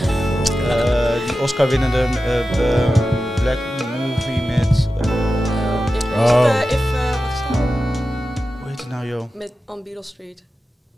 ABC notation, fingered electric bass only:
X:1
M:6/8
L:1/8
Q:3/8=48
K:F#m
V:1 name="Fingered electric bass" clef=bass
F,,,2 z2 A,,,2 | F,,,2 z3 G,,, | A,,,2 z2 =C,,2 | B,,,2 z3 A,,, |]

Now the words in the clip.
Voor- wat ken ik? eh, die Oscar-winnende eh, ehm, black movie met... eh, Oh, is Oh. het, eh, if, eh, wat is nou hoe heet het nou, joh? met On Beale Street?